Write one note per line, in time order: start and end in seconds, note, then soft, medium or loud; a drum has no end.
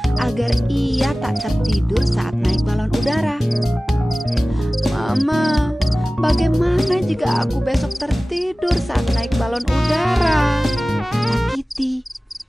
0.04 0.27 A#1 medium
0.04 0.36 A#2 medium
0.04 0.36 D#3 medium
0.04 0.36 G#3 medium
0.04 0.36 C#4 medium
0.04 0.36 G#4 medium
0.04 0.16 F#5 medium
0.04 kick loud
0.04 closed hi-hat medium
0.16 0.27 D#5 medium
0.27 0.39 C#5 medium
0.27 closed hi-hat medium
0.40 0.67 A#2 medium
0.40 0.51 A#4 medium
0.51 0.84 A#2 medium
0.51 0.83 D#3 medium
0.51 0.84 G#3 medium
0.51 0.84 C#4 medium
0.51 0.84 F#4 medium
0.51 0.64 B4 medium
0.51 kick medium
0.51 closed hi-hat medium
0.63 0.87 A#1 medium
0.63 0.75 C#5 medium
0.76 0.88 A#4 medium
0.76 closed hi-hat medium
0.89 1.11 A#1 medium
0.89 1.00 A4 medium
0.99 1.31 A#2 medium
0.99 1.32 D#3 medium
0.99 1.32 G#3 medium
0.99 1.32 C#4 medium
0.99 1.32 G#4 medium
0.99 snare loud
0.99 closed hi-hat medium
1.09 1.16 B4 medium
1.15 1.24 D#5 medium
1.15 muted fretless electric bass stroke soft
1.22 1.35 F#5 medium
1.22 closed hi-hat medium
1.26 1.37 G#2 medium
1.35 1.47 F5 medium
1.35 muted fretless electric bass stroke soft
1.35 snare soft
1.46 1.70 G#1 medium
1.46 1.79 A#2 medium
1.46 1.80 D#3 medium
1.46 1.80 G#3 medium
1.46 1.80 C#4 medium
1.46 1.80 D#4 medium
1.46 1.60 D#5 medium
1.46 closed hi-hat medium
1.60 1.67 B4 medium
1.72 1.94 A#1 medium
1.72 kick medium
1.72 closed hi-hat medium
1.95 2.19 A#1 medium
1.95 2.27 A#2 loud
1.95 2.28 D#3 medium
1.95 2.27 G#3 medium
1.95 2.28 C#4 medium
1.95 2.28 F4 loud
1.95 kick loud
1.95 closed hi-hat medium
2.21 closed hi-hat medium
2.33 2.58 A#2 medium
2.43 2.76 A#2 medium
2.43 2.76 D#3 medium
2.43 2.76 G#3 medium
2.43 2.76 C#4 medium
2.43 2.76 D#4 loud
2.43 kick medium
2.43 closed hi-hat medium
2.57 2.80 A#1 medium
2.69 closed hi-hat medium
2.80 3.03 G#1 medium
2.90 3.24 A#2 loud
2.90 3.24 D#3 medium
2.90 3.24 G#3 medium
2.90 3.24 C#4 medium
2.90 3.24 F4 loud
2.90 snare loud
2.90 closed hi-hat medium
3.05 muted fretless electric bass stroke soft
3.16 3.28 G#2 medium
3.16 closed hi-hat medium
3.28 muted fretless electric bass stroke soft
3.39 3.72 A#2 medium
3.39 3.63 A#2 medium
3.39 3.72 D#3 medium
3.39 3.72 G#3 medium
3.39 3.72 C#4 medium
3.39 3.73 G#4 medium
3.39 closed hi-hat medium
3.53 3.64 D#5 medium
3.64 3.76 A#1 medium
3.64 3.76 F5 medium
3.64 closed hi-hat medium
3.77 3.88 G5 medium
3.87 4.11 A#1 medium
3.87 4.20 A#2 medium
3.87 4.21 D#3 medium
3.87 4.21 G#3 medium
3.87 4.21 C#4 medium
3.87 4.21 G#4 medium
3.87 4.00 G#5 medium
3.87 kick loud
3.87 closed hi-hat medium
4.01 4.12 F#5 medium
4.10 4.23 F5 medium
4.10 closed hi-hat medium
4.24 4.52 A#2 medium
4.24 4.36 D#5 medium
4.36 4.69 A#2 medium
4.36 4.69 D#3 medium
4.36 4.69 G#3 medium
4.36 4.69 C#4 medium
4.36 4.69 D#4 medium
4.36 4.49 C#5 medium
4.36 kick medium
4.36 closed hi-hat medium
4.50 4.74 A#1 medium
4.50 4.61 F4 medium
4.59 4.72 G#4 medium
4.59 closed hi-hat medium
4.73 4.96 G#1 medium
4.73 4.85 C5 medium
4.83 5.17 A#2 medium
4.83 5.17 D#3 medium
4.83 5.17 G#3 medium
4.83 5.17 C#4 medium
4.83 5.17 F4 medium
4.83 4.96 C#5 medium
4.83 snare loud
4.83 closed hi-hat medium
4.96 5.03 G#4 medium
4.96 muted fretless electric bass stroke soft
5.09 5.20 G#2 medium
5.09 closed hi-hat medium
5.21 muted fretless electric bass stroke soft
5.32 5.55 A#2 medium
5.32 5.65 A#2 medium
5.32 5.65 D#3 medium
5.32 5.65 G#3 medium
5.32 5.65 C#4 medium
5.32 5.65 F4 loud
5.32 closed hi-hat medium
5.57 5.69 A#1 medium
5.57 kick medium
5.57 closed hi-hat medium
5.70 5.81 D5 medium
5.79 6.04 A#1 medium
5.79 6.13 A#2 medium
5.79 6.13 D#3 medium
5.79 6.13 G#3 medium
5.79 6.13 C#4 medium
5.79 6.13 F#4 medium
5.79 5.93 D#5 medium
5.79 kick loud
5.79 closed hi-hat medium
5.94 6.05 F#5 medium
6.04 6.17 A#5 loud
6.04 closed hi-hat medium
6.18 6.43 A#2 loud
6.18 6.29 C#6 medium
6.28 6.61 A#2 medium
6.28 6.61 D#3 medium
6.28 6.61 G#3 medium
6.28 6.61 C#4 medium
6.28 6.61 F4 medium
6.28 6.37 B5 medium
6.28 kick medium
6.28 closed hi-hat medium
6.39 6.64 A#1 medium
6.39 6.46 F#5 loud
6.46 6.54 D#5 medium
6.53 6.65 B4 medium
6.53 closed hi-hat medium
6.65 6.88 A#1 medium
6.65 6.78 C#5 medium
6.76 7.09 A#2 medium
6.76 7.09 D#3 medium
6.76 7.10 G#3 medium
6.76 7.10 C#4 medium
6.76 7.10 F4 medium
6.76 6.90 D#5 medium
6.76 snare loud
6.76 closed hi-hat medium
6.91 7.02 C#5 medium
7.02 7.13 G#2 medium
7.02 7.14 B4 medium
7.02 closed hi-hat medium
7.14 7.27 A#4 medium
7.14 muted fretless electric bass stroke soft
7.25 7.48 A#2 loud
7.25 7.58 A#2 medium
7.25 7.58 D#3 medium
7.25 7.58 G#3 medium
7.25 7.59 C#4 medium
7.25 7.59 F4 medium
7.25 7.39 G#4 medium
7.25 closed hi-hat medium
7.39 7.50 A#4 medium
7.49 7.61 A#1 medium
7.49 7.62 B4 medium
7.49 closed hi-hat medium
7.62 7.73 C#5 medium
7.74 7.84 A#1 medium
7.74 7.82 F3 loud
7.74 7.82 G3 loud
7.74 7.82 A#3 loud
7.74 7.86 C5 medium
7.74 kick medium
7.74 snare medium
7.85 7.93 G4 medium
8.09 8.20 A#1 medium
8.09 8.17 F3 medium
8.09 8.18 G3 loud
8.09 8.17 A#3 loud
8.09 kick medium
8.09 snare medium
8.59 8.70 D#5 medium
8.69 8.80 A#1 medium
8.69 8.79 F3 loud
8.69 8.79 G3 loud
8.69 8.79 A#3 loud
8.69 8.82 C#5 medium
8.69 kick medium
8.69 snare medium
8.83 8.95 F4 medium
8.93 9.04 A#1 medium
8.93 9.03 F3 loud
8.93 9.03 G3 medium
8.93 9.03 A#3 medium
8.93 9.06 A#4 medium
8.93 kick medium
8.93 snare medium
9.06 9.17 A#1 loud
9.06 9.15 F3 loud
9.06 9.15 G3 medium
9.06 9.14 A#3 loud
9.06 9.18 C#5 loud
9.06 kick loud
9.06 snare loud
9.21 9.54 C5 medium
9.31 9.41 A#1 loud
9.31 9.39 F3 medium
9.31 9.39 G3 loud
9.31 9.39 A#3 loud
9.31 kick medium
9.31 snare medium
9.66 9.90 A#1 medium
9.66 9.99 A#2 medium
9.66 10.00 D#3 medium
9.66 10.00 G#3 medium
9.66 10.00 C#4 medium
9.66 10.07 D#4 medium
9.66 10.00 F4 medium
9.66 kick loud
9.66 crash medium
9.92 closed hi-hat medium
10.05 10.30 A#2 medium
10.05 10.42 F4 medium
10.14 10.47 A#2 medium
10.14 10.48 D#3 medium
10.14 10.48 G#3 medium
10.14 10.48 C#4 medium
10.14 10.48 G#4 medium
10.14 kick medium
10.14 closed hi-hat medium
10.29 10.53 A#1 medium
10.40 10.76 C5 medium
10.40 closed hi-hat medium
10.53 10.75 G#1 medium
10.63 10.96 A#2 medium
10.63 10.96 D#3 medium
10.63 10.96 G#3 medium
10.63 10.97 C#4 medium
10.63 10.97 F4 medium
10.63 snare loud
10.63 closed hi-hat medium
10.76 11.02 A#4 medium
10.76 muted fretless electric bass stroke soft
10.88 11.00 G#2 medium
10.88 closed hi-hat medium
11.00 11.14 F#4 medium
11.00 muted fretless electric bass stroke soft
11.11 11.44 A#2 medium
11.11 11.35 A#2 medium
11.11 11.44 D#3 medium
11.11 11.44 G#3 medium
11.11 11.44 C#4 medium
11.11 11.44 G#4 medium
11.11 11.26 G#4 medium
11.11 closed hi-hat medium
11.25 11.50 A#4 medium
11.36 11.48 A#1 medium
11.36 closed hi-hat medium
11.49 11.55 C5 medium